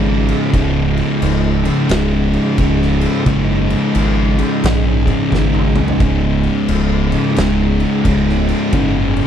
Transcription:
Already playing: G#1 C#2 G#2 C#3 G#3 D#4
0.28 crash
0.52 C#1 C#2 G#2 C#3, kick, crash
0.97 crash
1.22 C#1, crash
1.64 C#2 G#2 C#3, crash
1.89 C#1 C#2 G#2 C#3, snare, crash
2.33 crash
2.57 C#1 C#2 G#2 C#3, kick, crash
2.82 snare
3.01 crash
3.25 F#1 C#2 G#2 C#3, kick, crash
3.70 crash
3.95 G#1, crash
4.38 C#2 G#2 C#3, crash
4.63 A#1 C#2 G#2 C#3, snare, crash
5.07 kick, crash
5.31 G#1 C#2 G#2 C#3, kick, snare
5.54 high tom
5.76 mid tom
5.88 floor tom
5.99 C#1 C#2 G#2 C#3, kick, crash
6.43 crash
6.68 C#1, crash
7.11 C#2 G#2 C#3, crash
7.36 C#1 C#2 G#2 C#3, snare, crash
7.80 crash
8.04 C#1 C#2 G#2 C#3, kick, crash
8.29 snare
8.49 crash
8.72 F#1 C#2 G#2 C#3, kick, crash
9.17 crash

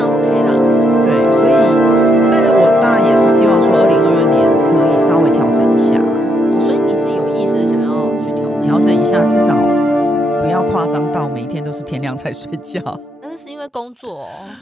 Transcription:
Already playing: D3 A#3 D4 E4 G4 C5 D5 E5
7.85 D3 A3 D4
8.03 D4
8.19 F4
8.40 D5
8.58 F5

